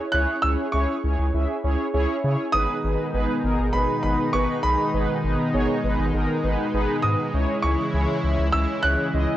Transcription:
0.00 0.16 G#6 loud
0.12 0.26 C#2 loud
0.12 0.37 C#4 loud
0.12 0.36 E4 medium
0.12 0.37 G#4 medium
0.12 0.37 C#5 loud
0.12 0.44 F#6 loud
0.42 0.56 C#2 loud
0.42 0.67 C#4 medium
0.42 0.67 E4 medium
0.42 0.67 G#4 medium
0.42 0.67 C#5 medium
0.42 0.49 E6 medium
0.72 0.86 C#2 loud
0.72 0.97 C#4 loud
0.72 0.97 E4 medium
0.72 0.97 G#4 medium
0.72 0.97 C#5 loud
0.72 1.89 C#6 medium
1.04 1.16 C#2 loud
1.04 1.27 C#4 medium
1.04 1.27 E4 medium
1.04 1.27 G#4 medium
1.04 1.27 C#5 medium
1.19 1.31 C#2 loud
1.34 1.46 C#2 loud
1.34 1.57 C#4 medium
1.34 1.57 E4 medium
1.34 1.57 G#4 medium
1.34 1.57 E5 medium
1.64 1.76 C#2 loud
1.64 1.87 C#4 loud
1.64 1.87 E4 medium
1.64 1.87 G#4 medium
1.64 1.87 C#5 loud
1.94 2.06 C#2 loud
1.94 2.17 C#4 loud
1.94 2.17 E4 loud
1.94 2.17 G#4 loud
1.94 2.17 C#5 loud
2.24 2.36 C#3 loud
2.24 2.47 C#4 loud
2.24 2.47 E4 medium
2.24 2.47 G#4 medium
2.24 2.47 C#5 loud
2.52 2.66 G#1 loud
2.52 7.30 B2 medium
2.52 7.30 D#3 medium
2.52 9.36 G#3 medium
2.52 2.77 B3 loud
2.52 2.77 D#4 medium
2.52 7.30 D#4 medium
2.52 2.77 G#4 medium
2.52 2.77 B4 loud
2.52 3.77 D#6 loud
2.84 2.96 G#1 loud
2.84 3.07 B3 medium
2.84 3.07 D#4 medium
2.84 3.07 G#4 medium
2.84 3.07 B4 medium
3.14 3.26 G#1 loud
3.14 3.37 B3 loud
3.14 3.37 D#4 medium
3.14 3.37 G#4 medium
3.14 3.37 B4 loud
3.44 3.56 G#1 loud
3.44 3.67 B3 medium
3.44 3.67 D#4 medium
3.44 3.67 G#4 medium
3.44 3.67 A#4 loud
3.59 3.71 G#1 loud
3.73 3.86 G#1 loud
3.73 3.97 B3 medium
3.73 3.97 D#4 medium
3.73 3.97 G#4 medium
3.73 3.97 B4 medium
3.73 4.01 B5 medium
4.03 4.16 G#1 loud
4.03 4.27 B3 medium
4.03 4.27 D#4 medium
4.03 4.27 G#4 medium
4.03 4.27 B4 medium
4.03 4.34 B5 medium
4.33 4.46 G#1 loud
4.33 4.57 B3 loud
4.33 4.57 D#4 medium
4.33 4.57 G#4 medium
4.33 4.57 B4 loud
4.33 4.64 C#6 loud
4.63 4.76 B1 medium
4.63 4.87 B3 medium
4.63 4.87 D#4 medium
4.63 4.87 G#4 medium
4.63 4.87 B4 medium
4.63 5.80 B5 loud
4.94 5.06 G#1 loud
4.94 5.17 B3 loud
4.94 5.17 D#4 medium
4.94 5.17 G#4 medium
4.94 5.17 B4 loud
5.24 5.36 G#1 loud
5.24 5.47 B3 medium
5.24 5.47 D#4 medium
5.24 5.47 G#4 medium
5.24 5.47 B4 medium
5.54 5.66 G#1 loud
5.54 5.77 B3 loud
5.54 5.77 D#4 loud
5.54 5.77 G#4 loud
5.54 5.77 C#5 loud
5.84 5.96 G#1 loud
5.84 6.07 B3 loud
5.84 6.07 D#4 medium
5.84 6.07 G#4 medium
5.84 6.07 B4 loud
5.99 6.11 G#1 loud
6.14 6.26 G#1 loud
6.14 6.37 B3 medium
6.14 6.37 D#4 medium
6.14 6.37 G#4 medium
6.14 6.37 A#4 loud
6.44 6.56 G#1 loud
6.44 6.67 B3 medium
6.44 6.67 D#4 medium
6.44 6.67 G#4 medium
6.44 6.67 B4 loud
6.74 6.86 G#1 loud
6.74 6.97 B3 loud
6.74 6.97 D#4 loud
6.74 6.97 G#4 loud
6.74 6.97 B4 loud
7.02 7.16 G#2 medium
7.02 7.27 B3 medium
7.02 7.27 D#4 medium
7.02 7.27 G#4 medium
7.02 7.27 B4 medium
7.02 7.65 D#6 medium
7.34 7.46 C#2 loud
7.34 9.36 C#3 medium
7.34 9.36 E3 medium
7.34 7.57 C#4 loud
7.34 7.57 E4 medium
7.34 9.36 E4 medium
7.34 7.57 G#4 medium
7.34 7.57 C#5 loud
7.62 7.76 C#2 loud
7.62 7.87 C#4 medium
7.62 7.87 E4 medium
7.62 7.87 G#4 medium
7.62 7.87 C#5 medium
7.62 8.56 C#6 medium
7.94 8.06 C#2 loud
7.94 8.17 C#4 loud
7.94 8.17 E4 medium
7.94 8.17 G#4 medium
7.94 8.17 C#5 loud
8.24 8.36 C#2 loud
8.24 8.47 C#4 medium
8.24 8.47 E4 medium
8.24 8.47 G#4 medium
8.24 8.47 C#5 medium
8.39 8.51 C#2 loud
8.52 8.66 C#2 loud
8.52 8.77 C#4 medium
8.52 8.77 E4 medium
8.52 8.77 G#4 medium
8.52 8.77 C#5 medium
8.52 8.84 E6 loud
8.83 8.96 C#2 loud
8.83 9.07 C#4 medium
8.83 9.07 E4 medium
8.83 9.07 G#4 medium
8.83 9.07 C#5 medium
8.83 9.36 F#6 loud
9.14 9.26 C#2 medium
9.14 9.36 C#4 loud
9.14 9.36 E4 medium
9.14 9.36 G#4 medium
9.14 9.36 D#5 loud

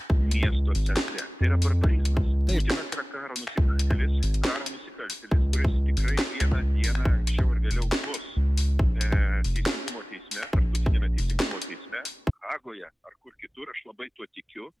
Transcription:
0.10 0.74 C#2 loud
0.10 kick loud
0.31 closed hi-hat medium
0.43 kick loud
0.75 0.95 G#1 loud
0.75 open hi-hat medium
0.86 closed hi-hat soft
0.97 snare loud
0.97 clap medium
1.08 finger snap medium
1.18 closed hi-hat medium
1.40 1.82 F2 medium
1.62 open hi-hat medium
1.84 2.48 C#2 loud
1.84 kick loud
2.05 closed hi-hat medium
2.17 kick loud
2.49 2.69 G#1 medium
2.49 open hi-hat medium
2.60 closed hi-hat soft
2.70 snare loud
2.70 clap medium
2.92 finger snap medium
2.92 closed hi-hat medium
3.36 open hi-hat loud
3.47 finger snap medium
3.57 4.21 C#2 loud
3.57 kick loud
3.79 closed hi-hat medium
3.91 kick loud
4.23 4.43 G#1 loud
4.23 open hi-hat medium
4.34 closed hi-hat soft
4.45 snare loud
4.45 clap medium
4.56 finger snap medium
4.66 closed hi-hat medium
5.10 open hi-hat loud
5.31 5.95 C#2 loud
5.31 kick loud
5.53 closed hi-hat medium
5.64 kick loud
5.97 6.17 G#1 loud
5.97 open hi-hat medium
6.08 closed hi-hat soft
6.18 snare loud
6.18 clap medium
6.40 6.85 C#2 loud
6.40 finger snap medium
6.40 closed hi-hat medium
6.51 kick medium
6.84 7.04 G#1 medium
6.84 open hi-hat loud
6.95 finger snap medium
7.05 7.69 A#1 loud
7.05 kick loud
7.27 closed hi-hat medium
7.38 kick loud
7.71 7.91 F1 medium
7.71 open hi-hat medium
7.82 closed hi-hat soft
7.92 snare loud
7.92 clap medium
8.04 finger snap soft
8.14 closed hi-hat medium
8.36 8.78 C#2 medium
8.57 open hi-hat loud
8.79 9.43 A#1 loud
8.79 kick loud
9.01 closed hi-hat medium
9.12 kick loud
9.44 9.65 F1 medium
9.44 open hi-hat medium
9.56 closed hi-hat soft
9.66 snare loud
9.66 clap loud
9.88 finger snap medium
9.88 closed hi-hat medium
10.31 open hi-hat medium
10.43 finger snap soft
10.53 11.17 A#1 loud
10.53 kick loud
10.75 closed hi-hat medium
10.86 kick loud
11.18 11.38 F1 medium
11.18 open hi-hat medium
11.30 closed hi-hat soft
11.40 snare loud
11.40 clap medium
11.51 finger snap medium
11.62 closed hi-hat medium
12.05 open hi-hat medium
12.27 12.31 A#1 loud
12.27 kick loud

